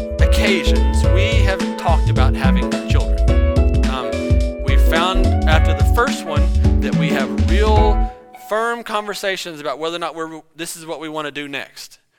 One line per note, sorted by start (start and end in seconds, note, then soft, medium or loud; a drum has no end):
0.00 0.38 A3 medium
0.00 0.38 E4 medium
0.00 0.39 G#4 medium
0.00 0.39 B4 medium
0.00 0.20 D5 loud
0.10 0.14 C#2 soft
0.19 0.40 C#2 medium
0.19 0.41 E4 medium
0.19 0.41 G#4 medium
0.19 0.42 A4 medium
0.19 0.42 B4 medium
0.19 0.46 C#5 loud
0.19 kick medium
0.19 closed hi-hat medium
0.37 0.56 A3 medium
0.37 0.56 E4 medium
0.37 0.57 G#4 medium
0.37 0.57 B4 medium
0.37 closed hi-hat soft
0.47 0.74 B4 loud
0.47 snare loud
0.47 clap loud
0.47 clap medium
0.47 closed hi-hat medium
0.47 tambourine loud
0.66 0.74 B1 loud
0.66 1.48 A3 medium
0.66 1.48 E4 medium
0.66 1.48 G#4 medium
0.66 1.48 B4 medium
0.76 0.89 B1 medium
0.76 1.02 A4 medium
0.76 closed hi-hat medium
0.76 tambourine medium
0.94 1.01 C#2 medium
0.94 closed hi-hat medium
1.03 1.25 F#2 loud
1.03 1.30 E4 loud
1.03 1.30 G#4 medium
1.03 1.30 A4 medium
1.03 1.30 B4 loud
1.03 1.33 C#5 loud
1.03 kick loud
1.03 closed hi-hat medium
1.03 tambourine medium
1.32 1.45 F#2 loud
1.32 1.58 B4 medium
1.32 kick loud
1.32 closed hi-hat medium
1.32 tambourine medium
1.50 closed hi-hat medium
1.60 2.13 A4 medium
1.60 snare loud
1.60 clap loud
1.60 clap medium
1.60 closed hi-hat medium
1.60 tambourine medium
1.77 1.95 E4 medium
1.77 1.95 G#4 medium
1.77 1.95 A4 medium
1.77 1.95 B4 medium
1.88 1.96 A2 soft
1.88 kick loud
1.88 open hi-hat medium
1.88 tambourine medium
2.06 2.14 A2 medium
2.06 closed hi-hat medium
2.16 2.29 F#2 loud
2.16 2.48 A3 medium
2.16 2.48 E4 medium
2.16 2.48 G#4 medium
2.16 2.48 B4 medium
2.16 kick loud
2.16 closed hi-hat medium
2.16 tambourine medium
2.43 2.57 F#3 loud
2.43 2.66 E4 medium
2.43 2.66 G#4 medium
2.43 2.66 A4 medium
2.43 2.66 B4 medium
2.43 kick loud
2.43 closed hi-hat medium
2.61 3.12 A3 medium
2.61 3.12 E4 medium
2.61 3.12 G#4 medium
2.61 3.13 C#5 medium
2.61 closed hi-hat soft
2.72 3.25 E5 medium
2.72 snare loud
2.72 clap medium
2.72 closed hi-hat medium
2.72 tambourine loud
2.90 2.98 F#2 medium
2.90 kick medium
3.00 3.13 G#1 loud
3.00 closed hi-hat medium
3.00 tambourine medium
3.18 3.30 A1 medium
3.18 closed hi-hat medium
3.27 3.49 D2 loud
3.27 3.51 B3 medium
3.27 3.54 E4 loud
3.27 3.51 E4 medium
3.27 3.54 F#4 medium
3.27 3.51 F#4 medium
3.27 3.54 B4 loud
3.27 3.55 C#5 loud
3.27 3.51 C#5 medium
3.27 3.57 C#5 medium
3.27 kick loud
3.27 closed hi-hat medium
3.27 tambourine medium
3.56 3.70 D2 loud
3.56 4.01 B3 medium
3.56 4.01 E4 medium
3.56 4.01 F#4 medium
3.56 4.02 G#4 loud
3.56 4.13 E5 loud
3.56 kick loud
3.56 closed hi-hat medium
3.56 tambourine medium
3.74 kick loud
3.74 closed hi-hat medium
3.84 snare loud
3.84 clap loud
3.84 clap medium
3.84 closed hi-hat medium
3.84 tambourine medium
4.02 4.19 E4 medium
4.02 4.19 F#4 medium
4.02 4.19 B4 medium
4.02 4.19 C#5 medium
4.12 4.20 E2 soft
4.12 4.65 B3 medium
4.12 4.65 E4 medium
4.12 4.65 F#4 medium
4.12 4.69 D5 medium
4.12 4.66 D5 medium
4.12 open hi-hat medium
4.12 tambourine medium
4.30 4.38 E2 medium
4.30 kick loud
4.30 closed hi-hat medium
4.40 closed hi-hat medium
4.40 tambourine medium
4.59 4.63 A1 medium
4.68 4.89 A1 loud
4.68 4.90 E4 medium
4.68 4.90 F#4 medium
4.68 4.90 B4 medium
4.68 4.90 C#5 medium
4.68 4.97 C#5 medium
4.68 kick medium
4.68 closed hi-hat medium
4.86 5.05 B3 medium
4.86 5.05 E4 medium
4.86 5.05 F#4 medium
4.86 5.05 B4 medium
4.86 closed hi-hat soft
4.96 5.25 E5 loud
4.96 snare loud
4.96 clap medium
4.96 closed hi-hat medium
4.96 tambourine loud
5.14 5.22 E1 loud
5.14 5.24 B3 medium
5.14 5.25 E4 medium
5.14 5.24 F#4 medium
5.14 5.24 C#5 medium
5.24 5.38 E2 loud
5.24 6.16 G#3 medium
5.24 6.16 D4 medium
5.24 6.16 F#4 medium
5.24 6.16 C#5 medium
5.24 7.17 F#5 loud
5.24 closed hi-hat medium
5.24 tambourine medium
5.42 5.50 B1 medium
5.42 closed hi-hat medium
5.52 5.73 E2 loud
5.52 5.79 D4 loud
5.52 5.79 F#4 medium
5.52 5.79 G#4 medium
5.52 5.79 C#5 loud
5.52 kick loud
5.52 closed hi-hat medium
5.80 5.94 E2 loud
5.80 kick loud
5.80 closed hi-hat medium
5.98 closed hi-hat medium
6.08 snare loud
6.08 clap loud
6.08 clap medium
6.08 closed hi-hat medium
6.26 6.43 D4 medium
6.26 6.44 F#4 medium
6.26 6.44 G#4 medium
6.26 6.44 C#5 medium
6.36 6.44 D2 soft
6.36 kick loud
6.36 open hi-hat medium
6.55 6.62 D2 loud
6.55 closed hi-hat soft
6.64 6.78 E2 loud
6.64 6.96 G#3 medium
6.64 6.96 D4 medium
6.64 6.96 F#4 medium
6.64 6.97 G#4 medium
6.64 kick loud
6.64 snare medium
6.64 clap medium
6.64 closed hi-hat medium
6.82 snare medium
6.92 7.06 E3 loud
6.92 7.14 D4 medium
6.92 7.14 F#4 medium
6.92 7.15 G#4 medium
6.92 7.15 C#5 medium
6.92 snare medium
6.92 closed hi-hat medium
7.10 7.61 G#3 medium
7.10 7.61 D4 medium
7.10 7.61 F#4 medium
7.10 7.61 C#5 medium
7.10 snare medium
7.10 closed hi-hat soft
7.20 snare medium
7.20 clap medium
7.20 closed hi-hat medium
7.38 7.46 E2 medium
7.38 snare medium
7.48 7.62 B1 medium
7.48 snare loud
7.48 open hi-hat medium
7.67 7.75 C#2 medium
7.67 snare medium
7.67 closed hi-hat soft
7.76 8.03 F#1 loud
7.76 8.03 A3 medium
7.76 7.99 E4 loud
7.76 8.03 E4 medium
7.76 7.99 G#4 medium
7.76 8.03 G#4 medium
7.76 7.99 A4 medium
7.76 8.03 B4 medium
7.76 7.99 B4 loud
7.76 8.03 F#5 medium
7.76 kick medium
7.76 clap medium
7.76 floor tom medium